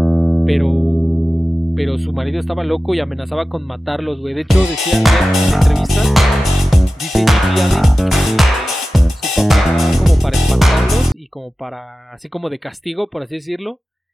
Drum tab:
CC |----------------|----------------|x---------------|----------------|
HH |----------------|----------------|xxoxxxoxxxoxxxox|xxoxxxoxxxoxxxox|
SH |----------------|----------------|x-xxx-xxx-xxx-xx|x-xxx-xxx-xxx-xx|
CP |----------------|----------------|----x-------x---|----x-----x-x---|
BD |----------------|----------------|o---o---o---o---|o---o---o---o---|

CC |----------------|
HH |xxoxxxoxxxoxxxox|
SH |x-xxx-xxx-xxx-xx|
CP |----x-------x---|
BD |o---o---o---o---|